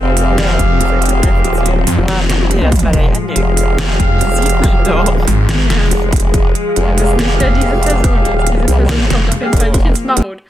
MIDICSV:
0, 0, Header, 1, 6, 480
1, 0, Start_track
1, 0, Key_signature, -4, "minor"
1, 0, Tempo, 425532
1, 1390, Time_signature, 4, 2, 24, 8
1, 11534, End_track
2, 0, Start_track
2, 0, Title_t, "Brass ensemble"
2, 0, Program_c, 0, 61
2, 0, Note_on_c, 0, 67, 99
2, 0, Note_on_c, 0, 68, 89
2, 0, Note_on_c, 0, 77, 108
2, 1722, Note_off_c, 0, 67, 0
2, 1722, Note_off_c, 0, 68, 0
2, 1722, Note_off_c, 0, 77, 0
2, 1750, Note_on_c, 0, 67, 91
2, 1750, Note_on_c, 0, 68, 80
2, 1750, Note_on_c, 0, 77, 93
2, 1891, Note_off_c, 0, 67, 0
2, 1891, Note_off_c, 0, 68, 0
2, 1891, Note_off_c, 0, 77, 0
2, 3671, Note_on_c, 0, 67, 96
2, 3671, Note_on_c, 0, 68, 87
2, 3671, Note_on_c, 0, 77, 109
2, 5562, Note_off_c, 0, 67, 0
2, 5562, Note_off_c, 0, 68, 0
2, 5562, Note_off_c, 0, 77, 0
2, 5591, Note_on_c, 0, 67, 89
2, 5591, Note_on_c, 0, 68, 80
2, 5591, Note_on_c, 0, 77, 98
2, 5731, Note_off_c, 0, 67, 0
2, 5731, Note_off_c, 0, 68, 0
2, 5731, Note_off_c, 0, 77, 0
2, 7511, Note_on_c, 0, 67, 98
2, 7511, Note_on_c, 0, 68, 88
2, 7511, Note_on_c, 0, 77, 104
2, 9402, Note_off_c, 0, 67, 0
2, 9402, Note_off_c, 0, 68, 0
2, 9402, Note_off_c, 0, 77, 0
2, 9431, Note_on_c, 0, 67, 87
2, 9431, Note_on_c, 0, 68, 81
2, 9431, Note_on_c, 0, 77, 98
2, 9571, Note_off_c, 0, 67, 0
2, 9571, Note_off_c, 0, 68, 0
2, 9571, Note_off_c, 0, 77, 0
2, 10630, Note_on_c, 0, 67, 88
2, 10630, Note_on_c, 0, 77, 93
2, 10631, Note_on_c, 0, 68, 76
2, 10771, Note_off_c, 0, 67, 0
2, 10771, Note_off_c, 0, 68, 0
2, 10771, Note_off_c, 0, 77, 0
2, 11350, Note_on_c, 0, 67, 96
2, 11350, Note_on_c, 0, 77, 107
2, 11351, Note_on_c, 0, 68, 87
2, 11534, Note_off_c, 0, 67, 0
2, 11534, Note_off_c, 0, 68, 0
2, 11534, Note_off_c, 0, 77, 0
2, 11534, End_track
3, 0, Start_track
3, 0, Title_t, "String section"
3, 0, Program_c, 1, 48
3, 0, Note_on_c, 1, 53, 80
3, 0, Note_on_c, 1, 60, 91
3, 3289, Note_off_c, 1, 60, 0
3, 3309, Note_on_c, 1, 56, 89
3, 10969, Note_off_c, 1, 56, 0
3, 10988, Note_on_c, 1, 58, 92
3, 11534, Note_off_c, 1, 53, 0
3, 11534, Note_off_c, 1, 58, 0
3, 11534, End_track
4, 0, Start_track
4, 0, Title_t, "Detuned saw bass"
4, 0, Program_c, 2, 39
4, 669, Note_on_c, 2, 29, 97
4, 890, Note_off_c, 2, 29, 0
4, 2109, Note_on_c, 2, 41, 97
4, 2212, Note_off_c, 2, 41, 0
4, 4510, Note_on_c, 2, 29, 97
4, 4731, Note_off_c, 2, 29, 0
4, 5950, Note_on_c, 2, 32, 94
4, 6411, Note_off_c, 2, 32, 0
4, 6430, Note_on_c, 2, 29, 97
4, 6651, Note_off_c, 2, 29, 0
4, 8349, Note_on_c, 2, 29, 102
4, 8570, Note_off_c, 2, 29, 0
4, 10271, Note_on_c, 2, 29, 98
4, 10491, Note_off_c, 2, 29, 0
4, 11534, End_track
5, 0, Start_track
5, 0, Title_t, "Wobble bass"
5, 0, Program_c, 3, 39
5, 0, Note_on_c, 3, 29, 98
5, 650, Note_off_c, 3, 29, 0
5, 908, Note_on_c, 3, 29, 98
5, 1370, Note_off_c, 3, 29, 0
5, 1388, Note_on_c, 3, 29, 97
5, 1610, Note_off_c, 3, 29, 0
5, 1628, Note_on_c, 3, 27, 98
5, 2090, Note_off_c, 3, 27, 0
5, 2229, Note_on_c, 3, 29, 99
5, 2931, Note_off_c, 3, 29, 0
5, 2950, Note_on_c, 3, 36, 95
5, 3290, Note_off_c, 3, 36, 0
5, 3308, Note_on_c, 3, 29, 99
5, 3530, Note_off_c, 3, 29, 0
5, 3788, Note_on_c, 3, 29, 101
5, 4490, Note_off_c, 3, 29, 0
5, 4749, Note_on_c, 3, 29, 101
5, 5210, Note_off_c, 3, 29, 0
5, 5229, Note_on_c, 3, 29, 99
5, 5450, Note_off_c, 3, 29, 0
5, 5468, Note_on_c, 3, 27, 96
5, 5930, Note_off_c, 3, 27, 0
5, 6670, Note_on_c, 3, 29, 101
5, 7131, Note_off_c, 3, 29, 0
5, 7149, Note_on_c, 3, 29, 97
5, 7371, Note_off_c, 3, 29, 0
5, 7630, Note_on_c, 3, 29, 99
5, 8331, Note_off_c, 3, 29, 0
5, 8589, Note_on_c, 3, 29, 96
5, 9050, Note_off_c, 3, 29, 0
5, 9069, Note_on_c, 3, 29, 103
5, 9290, Note_off_c, 3, 29, 0
5, 9309, Note_on_c, 3, 27, 98
5, 9770, Note_off_c, 3, 27, 0
5, 9788, Note_on_c, 3, 36, 97
5, 10250, Note_off_c, 3, 36, 0
5, 10749, Note_on_c, 3, 29, 102
5, 10852, Note_off_c, 3, 29, 0
5, 10988, Note_on_c, 3, 29, 98
5, 11210, Note_off_c, 3, 29, 0
5, 11468, Note_on_c, 3, 29, 97
5, 11534, Note_off_c, 3, 29, 0
5, 11534, End_track
6, 0, Start_track
6, 0, Title_t, "Drums"
6, 189, Note_on_c, 9, 46, 98
6, 302, Note_off_c, 9, 46, 0
6, 429, Note_on_c, 9, 38, 119
6, 429, Note_on_c, 9, 42, 80
6, 542, Note_off_c, 9, 38, 0
6, 542, Note_off_c, 9, 42, 0
6, 669, Note_on_c, 9, 36, 58
6, 669, Note_on_c, 9, 42, 54
6, 782, Note_off_c, 9, 36, 0
6, 782, Note_off_c, 9, 42, 0
6, 909, Note_on_c, 9, 42, 77
6, 1022, Note_off_c, 9, 42, 0
6, 1149, Note_on_c, 9, 42, 46
6, 1190, Note_off_c, 9, 42, 0
6, 1190, Note_on_c, 9, 42, 67
6, 1230, Note_off_c, 9, 42, 0
6, 1230, Note_on_c, 9, 42, 80
6, 1342, Note_off_c, 9, 42, 0
6, 1389, Note_on_c, 9, 36, 115
6, 1389, Note_on_c, 9, 42, 82
6, 1501, Note_off_c, 9, 36, 0
6, 1502, Note_off_c, 9, 42, 0
6, 1630, Note_on_c, 9, 42, 50
6, 1742, Note_off_c, 9, 42, 0
6, 1869, Note_on_c, 9, 42, 78
6, 1982, Note_off_c, 9, 42, 0
6, 2109, Note_on_c, 9, 46, 101
6, 2222, Note_off_c, 9, 46, 0
6, 2349, Note_on_c, 9, 38, 115
6, 2349, Note_on_c, 9, 42, 81
6, 2462, Note_off_c, 9, 38, 0
6, 2462, Note_off_c, 9, 42, 0
6, 2589, Note_on_c, 9, 38, 62
6, 2589, Note_on_c, 9, 42, 54
6, 2589, Note_on_c, 9, 48, 62
6, 2702, Note_off_c, 9, 38, 0
6, 2702, Note_off_c, 9, 42, 0
6, 2702, Note_off_c, 9, 48, 0
6, 2711, Note_on_c, 9, 48, 60
6, 2824, Note_off_c, 9, 48, 0
6, 2829, Note_on_c, 9, 42, 81
6, 2829, Note_on_c, 9, 47, 75
6, 2942, Note_off_c, 9, 42, 0
6, 2942, Note_off_c, 9, 47, 0
6, 2951, Note_on_c, 9, 47, 74
6, 3064, Note_off_c, 9, 47, 0
6, 3068, Note_on_c, 9, 36, 103
6, 3069, Note_on_c, 9, 42, 51
6, 3069, Note_on_c, 9, 45, 99
6, 3110, Note_off_c, 9, 42, 0
6, 3110, Note_on_c, 9, 42, 67
6, 3149, Note_off_c, 9, 42, 0
6, 3149, Note_on_c, 9, 42, 80
6, 3181, Note_off_c, 9, 36, 0
6, 3182, Note_off_c, 9, 45, 0
6, 3191, Note_on_c, 9, 45, 86
6, 3262, Note_off_c, 9, 42, 0
6, 3304, Note_off_c, 9, 45, 0
6, 3309, Note_on_c, 9, 36, 117
6, 3310, Note_on_c, 9, 42, 82
6, 3421, Note_off_c, 9, 36, 0
6, 3422, Note_off_c, 9, 42, 0
6, 3549, Note_on_c, 9, 42, 52
6, 3662, Note_off_c, 9, 42, 0
6, 3789, Note_on_c, 9, 42, 82
6, 3902, Note_off_c, 9, 42, 0
6, 4029, Note_on_c, 9, 46, 102
6, 4142, Note_off_c, 9, 46, 0
6, 4269, Note_on_c, 9, 38, 120
6, 4269, Note_on_c, 9, 42, 86
6, 4382, Note_off_c, 9, 38, 0
6, 4382, Note_off_c, 9, 42, 0
6, 4509, Note_on_c, 9, 36, 58
6, 4509, Note_on_c, 9, 42, 56
6, 4622, Note_off_c, 9, 36, 0
6, 4622, Note_off_c, 9, 42, 0
6, 4749, Note_on_c, 9, 42, 82
6, 4862, Note_off_c, 9, 42, 0
6, 4989, Note_on_c, 9, 42, 52
6, 5030, Note_off_c, 9, 42, 0
6, 5030, Note_on_c, 9, 42, 67
6, 5070, Note_off_c, 9, 42, 0
6, 5070, Note_on_c, 9, 42, 83
6, 5182, Note_off_c, 9, 42, 0
6, 5229, Note_on_c, 9, 36, 125
6, 5230, Note_on_c, 9, 42, 82
6, 5342, Note_off_c, 9, 36, 0
6, 5343, Note_off_c, 9, 42, 0
6, 5470, Note_on_c, 9, 42, 53
6, 5583, Note_off_c, 9, 42, 0
6, 5710, Note_on_c, 9, 42, 82
6, 5823, Note_off_c, 9, 42, 0
6, 5951, Note_on_c, 9, 46, 96
6, 6063, Note_off_c, 9, 46, 0
6, 6191, Note_on_c, 9, 38, 123
6, 6191, Note_on_c, 9, 42, 82
6, 6304, Note_off_c, 9, 38, 0
6, 6304, Note_off_c, 9, 42, 0
6, 6431, Note_on_c, 9, 38, 67
6, 6431, Note_on_c, 9, 42, 54
6, 6544, Note_off_c, 9, 38, 0
6, 6544, Note_off_c, 9, 42, 0
6, 6671, Note_on_c, 9, 42, 80
6, 6783, Note_off_c, 9, 42, 0
6, 6910, Note_on_c, 9, 36, 114
6, 6911, Note_on_c, 9, 42, 54
6, 6951, Note_off_c, 9, 42, 0
6, 6951, Note_on_c, 9, 42, 70
6, 6990, Note_off_c, 9, 42, 0
6, 6990, Note_on_c, 9, 42, 86
6, 7022, Note_off_c, 9, 36, 0
6, 7103, Note_off_c, 9, 42, 0
6, 7150, Note_on_c, 9, 36, 127
6, 7150, Note_on_c, 9, 42, 82
6, 7262, Note_off_c, 9, 36, 0
6, 7263, Note_off_c, 9, 42, 0
6, 7391, Note_on_c, 9, 42, 52
6, 7503, Note_off_c, 9, 42, 0
6, 7630, Note_on_c, 9, 42, 82
6, 7743, Note_off_c, 9, 42, 0
6, 7870, Note_on_c, 9, 46, 95
6, 7983, Note_off_c, 9, 46, 0
6, 8109, Note_on_c, 9, 38, 127
6, 8109, Note_on_c, 9, 42, 86
6, 8222, Note_off_c, 9, 38, 0
6, 8222, Note_off_c, 9, 42, 0
6, 8349, Note_on_c, 9, 36, 66
6, 8349, Note_on_c, 9, 42, 58
6, 8462, Note_off_c, 9, 36, 0
6, 8462, Note_off_c, 9, 42, 0
6, 8589, Note_on_c, 9, 42, 82
6, 8702, Note_off_c, 9, 42, 0
6, 8829, Note_on_c, 9, 42, 53
6, 8870, Note_off_c, 9, 42, 0
6, 8870, Note_on_c, 9, 42, 67
6, 8909, Note_off_c, 9, 42, 0
6, 8909, Note_on_c, 9, 42, 81
6, 9022, Note_off_c, 9, 42, 0
6, 9069, Note_on_c, 9, 36, 120
6, 9069, Note_on_c, 9, 42, 81
6, 9182, Note_off_c, 9, 36, 0
6, 9182, Note_off_c, 9, 42, 0
6, 9309, Note_on_c, 9, 42, 53
6, 9422, Note_off_c, 9, 42, 0
6, 9549, Note_on_c, 9, 42, 78
6, 9662, Note_off_c, 9, 42, 0
6, 9789, Note_on_c, 9, 46, 91
6, 9902, Note_off_c, 9, 46, 0
6, 10029, Note_on_c, 9, 38, 125
6, 10029, Note_on_c, 9, 42, 80
6, 10142, Note_off_c, 9, 38, 0
6, 10142, Note_off_c, 9, 42, 0
6, 10269, Note_on_c, 9, 38, 64
6, 10269, Note_on_c, 9, 42, 51
6, 10382, Note_off_c, 9, 38, 0
6, 10382, Note_off_c, 9, 42, 0
6, 10509, Note_on_c, 9, 42, 80
6, 10622, Note_off_c, 9, 42, 0
6, 10749, Note_on_c, 9, 36, 113
6, 10749, Note_on_c, 9, 42, 49
6, 10790, Note_off_c, 9, 42, 0
6, 10790, Note_on_c, 9, 42, 67
6, 10829, Note_off_c, 9, 42, 0
6, 10829, Note_on_c, 9, 42, 77
6, 10862, Note_off_c, 9, 36, 0
6, 10942, Note_off_c, 9, 42, 0
6, 10989, Note_on_c, 9, 36, 115
6, 10989, Note_on_c, 9, 42, 78
6, 11102, Note_off_c, 9, 36, 0
6, 11102, Note_off_c, 9, 42, 0
6, 11229, Note_on_c, 9, 42, 49
6, 11341, Note_off_c, 9, 42, 0
6, 11469, Note_on_c, 9, 42, 77
6, 11534, Note_off_c, 9, 42, 0
6, 11534, End_track
0, 0, End_of_file